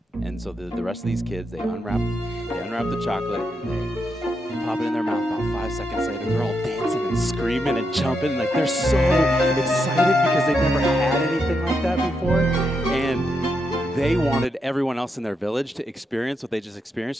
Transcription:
0.13 double bass section A#1, cello section A#2
0.72 viola section A#3, violin section F4 C#5
1.02 double bass section A#1, cello section A#2
1.61 viola section A3, violin section F4 D#5
1.90 double bass section A#1, cello section A#2, clarinet F4, violin section F5
2.48 viola section C#4 F4, clarinet A#4, violin section F5 A#5
2.77 double bass section A#1, cello section A#2, clarinet G#4, violin section C#5
3.36 viola section C#4 F4, clarinet F#4, violin section F5 G#5
3.65 double bass section A#1, cello section A#2, clarinet F4, violin section D#5
3.96 clarinet A4
4.22 viola section C4 F4, clarinet F4, violin section F5 A5
4.44 clarinet F4
4.51 cello section A#2, clarinet D#4, violin section F5
4.80 violin section F#5
5.07 viola section F4, violin section F5 A5
5.12 viola section C4
5.38 double bass section A#1, cello section A#2, clarinet F4
5.95 viola section C#4 F4, clarinet A#4, violin section F5 A#5
6.24 double bass section A1, cello section A2, clarinet A4
6.81 viola section D#4 F4, clarinet F#4, violin section F5 C6
7.10 double bass section A#1, cello section A#2, clarinet F4
7.39 clarinet A#4
7.67 viola section C#4 F4, clarinet F#4, violin section F5 A#5
7.97 cello section F2, clarinet C#5, violin section F5
8.05 clarinet D#5
8.11 clarinet C#5
8.40 clarinet C5
8.53 viola section C#4 F4, clarinet C#5, violin section F5 A#5
8.82 double bass section C2, cello section C3, clarinet C5, violin section A5
9.10 viola section D#4 F4, clarinet D#5, violin section F5 A5
9.39 viola section D#4 F4, clarinet C5, violin section F5 A5
9.68 cello section C3, clarinet D#5
9.96 viola section D#4 F4, violin section F5 A5, clarinet F5
10.25 viola section D#4 F4, clarinet D#5, violin section F5 A5
10.53 double bass section C#2, cello section C#3, clarinet C#5, violin section A#5
10.82 viola section C#4 F4, clarinet C5, violin section F5 A#5
11.11 viola section C#4 F4, clarinet A#4, violin section F5 A#5
11.39 cello section D#2, double bass section D#2, clarinet A#4, violin section F#5
11.68 viola section C4 D#4, violin section D#5 F#5 C6
11.97 viola section C4 D#4, violin section F#5 G#5 C6
12.25 double bass section E1, cello section E2, clarinet C5, violin section G5
12.54 viola section A#3 G4, clarinet A#4, violin section G5 C#6
12.84 viola section A#3 G4, clarinet G4, violin section G5 C#6
13.12 double bass section F1, cello section F2, clarinet F4, violin section A5
13.42 viola section C4 F4, violin section A5 C6
13.71 viola section C4 F4, clarinet A4, violin section A5 C6
14.01 double bass section A#1, cello section A#2, clarinet A#4, violin section A#5
14.32 viola section A#3 F4, violin section A#5 C#6

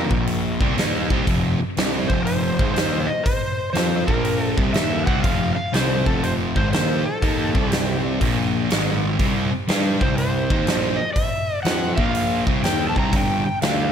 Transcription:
Already playing: distorted electric guitar C4 F4
0.10 picked electric bass A#1, distorted electric guitar A#2 F3 A#3, kick
0.27 open hi-hat
0.61 picked electric bass C2, distorted electric guitar C3 G3 C4, kick
0.77 picked electric bass D#2, distorted electric guitar D#3 A#3 D#4, snare, open hi-hat
1.10 picked electric bass C2, distorted electric guitar C3 G3 C4, kick
1.27 picked electric bass F1, distorted electric guitar F2 C3 F3, kick, open hi-hat
1.60 muted distorted electric guitar stroke, muted picked electric bass stroke
1.77 picked electric bass C2, distorted electric guitar C3 G3 C4, snare, open hi-hat
2.09 picked electric bass F1, distorted electric guitar F2 C3 F3, electric slide guitar C5, kick
2.25 electric slide guitar C5, open hi-hat
2.59 picked electric bass G#1, distorted electric guitar G#2 D#3 G#3, kick
2.74 picked electric bass D#2, distorted electric guitar D#3 A#3 D#4, electric slide guitar C5, open hi-hat
2.78 snare
3.06 electric slide guitar D#5
3.24 electric slide guitar C5, kick, open hi-hat
3.73 picked electric bass F2, distorted electric guitar F3 C4 F4, electric slide guitar C5, snare, open hi-hat
4.07 picked electric bass A#1, distorted electric guitar A#2 F3 A#3, electric slide guitar A#4, kick
4.25 open hi-hat
4.42 electric slide guitar A4
4.58 picked electric bass C2, distorted electric guitar C3 G3 C4, kick
4.73 picked electric bass D#2, distorted electric guitar D#3 A#3 D#4, electric slide guitar E5, snare, open hi-hat
5.06 picked electric bass C2, distorted electric guitar C3 G3 C4, electric slide guitar F#5, kick
5.23 picked electric bass F1, distorted electric guitar F2 C3 F3, electric slide guitar F5, kick, open hi-hat
5.55 electric slide guitar F5, muted distorted electric guitar stroke, muted picked electric bass stroke
5.73 picked electric bass C2, distorted electric guitar C3 G3 C4, electric slide guitar C5, snare, open hi-hat
6.06 picked electric bass F1, distorted electric guitar F2 C3 F3, electric slide guitar A4, kick
6.23 electric slide guitar C5, open hi-hat
6.55 picked electric bass G#1, distorted electric guitar G#2 D#3 G#3, electric slide guitar C5, kick
6.72 picked electric bass D#2, distorted electric guitar D#3 A#3 D#4, electric slide guitar C5, snare, open hi-hat
7.05 electric slide guitar A4
7.22 picked electric bass D#2, distorted electric guitar D#3 A#3 D#4, kick, open hi-hat
7.53 picked electric bass C2, distorted electric guitar C3 G3 C4, kick
7.72 electric slide guitar G4, snare, open hi-hat
8.21 picked electric bass A#1, distorted electric guitar A#2 F3 A#3, kick, open hi-hat
8.69 picked electric bass G#1, distorted electric guitar G#2 D#3 G#3, snare, open hi-hat
9.19 picked electric bass C2, distorted electric guitar C3 G3 C4, kick, open hi-hat
9.52 muted distorted electric guitar stroke, muted picked electric bass stroke
9.68 picked electric bass G2, distorted electric guitar G3 D4 G4, snare, open hi-hat
10.01 picked electric bass C2, distorted electric guitar C3 G3 C4, electric slide guitar C5, kick
10.18 electric slide guitar C5, open hi-hat
10.50 picked electric bass D#2, distorted electric guitar D#3 A#3 D#4, kick
10.67 picked electric bass A#1, distorted electric guitar A#2 F3 A#3, snare, open hi-hat
10.97 electric slide guitar D#5
11.13 electric slide guitar E5, kick, open hi-hat
11.63 picked electric bass F2, distorted electric guitar F3 C4 F4, electric slide guitar F#5, snare, open hi-hat
11.96 picked electric bass A#1, distorted electric guitar A#2 F3 A#3, electric slide guitar F5, kick
12.15 open hi-hat
12.47 picked electric bass C2, distorted electric guitar C3 G3 C4, kick
12.64 picked electric bass D#2, distorted electric guitar D#3 A#3 D#4, electric slide guitar G5, snare, open hi-hat
12.89 electric slide guitar A5
12.96 picked electric bass C2, distorted electric guitar C3 G3 C4, electric slide guitar A#5, kick
13.13 picked electric bass G1, distorted electric guitar G2 D3 G3, electric slide guitar G5, kick, open hi-hat
13.46 electric slide guitar G5, muted picked electric bass stroke, muted distorted electric guitar stroke
13.62 picked electric bass D2, distorted electric guitar D3 A3 D4, electric slide guitar F5, snare, open hi-hat

